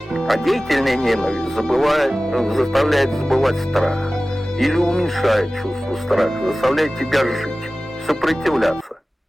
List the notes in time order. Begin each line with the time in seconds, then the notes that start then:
Already playing: A1 A2 F#4 A4 C5 E5
0.10 E1 E2 G4 B4
1.09 E4 G4 B4
2.10 G1 G2 B4 E5
3.12 D3 D5
3.79 G5
4.12 D4 F#5
4.47 E4
4.82 D4
5.14 B3 G5
5.82 D5
6.15 A1 A2 C5 E5
7.21 C4 E4 A4 C5
8.29 E1 E2 E4 G4 B4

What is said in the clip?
А деятельная ненависть забывает, заставляет забывать страх или уменьшает чувство страха, заставляет тебя жить, сопротивляться.